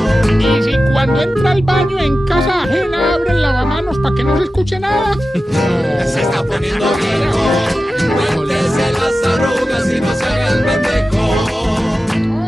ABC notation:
X:1
M:2/4
L:1/16
Q:"Swing" 1/4=94
K:Cm
V:1 name="Clarinet"
c A B2 c2 B2 | A2 G2 G2 F2 | c A B2 =B2 G A | G4 z2 G2 |
c A B2 c2 B2 | A2 G2 G2 c2 | G =B A2 G2 A2 | B2 c2 c2 c2 |
e c d2 e2 z2 |]
V:2 name="Accordion"
z2 [A,CE]2 z2 [A,CE]2 | z2 [A,CF]2 z2 [A,CF]2 | z2 [G,CE]2 z2 [G,=B,D]2 | z2 [G,CE]2 z2 [G,CE]2 |
z2 [G,CE]2 z2 [G,CE]2 | z2 [A,CF]2 z2 [A,CF]2 | z2 [=B,DG]2 z2 [B,DG]2 | z2 [CEG]2 z2 [CEG]2 |
z2 [CEA]2 z2 [CEA]2 |]
V:3 name="Upright bass" clef=bass
A,,,4 C,,4 | F,,,4 F,,,4 | G,,,4 G,,,4 | C,,4 G,,2 B,,, C,, |
z8 | z8 | z8 | z8 |
A,,,4 G,,,4 |]